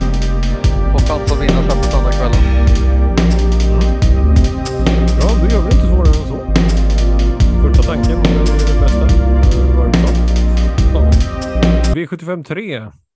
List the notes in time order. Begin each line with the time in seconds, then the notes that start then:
Already playing: F1 A#3 G4 D5
0.01 closed hi-hat
0.14 closed hi-hat
0.22 closed hi-hat
0.43 open hi-hat
0.64 G1, kick, closed hi-hat
0.85 G#1
0.98 kick, closed hi-hat, shaker
1.06 closed hi-hat
1.27 kick, shaker
1.40 F1
1.49 snare, closed hi-hat
1.70 closed hi-hat, shaker
1.83 A#1, closed hi-hat, shaker
1.91 G1, closed hi-hat
2.12 open hi-hat
2.33 C2 C4 D#5, kick, closed hi-hat, crash
2.67 kick, closed hi-hat
2.75 closed hi-hat
3.10 A#1
3.18 snare, closed hi-hat
3.31 shaker
3.39 closed hi-hat
3.52 closed hi-hat
3.60 closed hi-hat
3.81 open hi-hat
4.02 C2, kick, closed hi-hat
4.23 D2
4.36 kick, closed hi-hat, shaker
4.44 closed hi-hat
4.65 shaker
4.79 A#1
4.87 snare, closed hi-hat
5.08 closed hi-hat, shaker
5.21 closed hi-hat, shaker
5.29 closed hi-hat
5.50 open hi-hat
5.71 A#1 A#3 F4 D5, kick, closed hi-hat
5.93 C2
6.05 kick, closed hi-hat
6.13 closed hi-hat
6.48 G#1
6.56 snare, closed hi-hat
6.69 shaker
6.77 closed hi-hat
6.90 closed hi-hat
6.98 closed hi-hat
7.19 open hi-hat
7.40 A#1, kick, closed hi-hat
7.62 C2
7.74 kick, closed hi-hat, shaker
7.82 closed hi-hat
8.03 kick, shaker
8.17 G#1
8.25 snare, closed hi-hat
8.46 closed hi-hat, shaker
8.59 closed hi-hat, shaker
8.67 closed hi-hat
8.80 kick
8.88 C2, open hi-hat
9.09 C2 C4 G4 D#5, kick, closed hi-hat
9.43 kick, closed hi-hat
9.51 closed hi-hat
9.85 A#1
9.94 snare, closed hi-hat
10.07 shaker
10.15 closed hi-hat
10.28 closed hi-hat
10.36 closed hi-hat
10.57 open hi-hat
10.78 C2, kick, closed hi-hat
10.99 D2
11.12 kick, closed hi-hat, shaker
11.20 closed hi-hat
11.42 shaker
11.55 A#1
11.63 snare, closed hi-hat
11.84 closed hi-hat, shaker